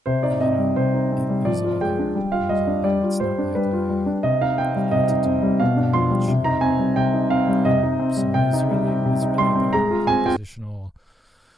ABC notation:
X:1
M:3/4
L:1/16
Q:1/4=87
K:Cm
V:1 name="Grand piano"
c d e2 c4 d2 g2- | g f e2 d2 c2 =B4 | e f g2 e4 f2 c'2- | c' b a2 g2 f2 e4 |
g6 c'2 b2 a g |]
V:2 name="Grand piano"
C, E C G, C, E C G, F, F A, D | G, F G, D G, F G, D G, F G, D | C, E C G, C, E C G, =B,, D F, G, | C, E C G, C, E C G, C, E C G, |
C, E G, C C, E G, C A, F C F |]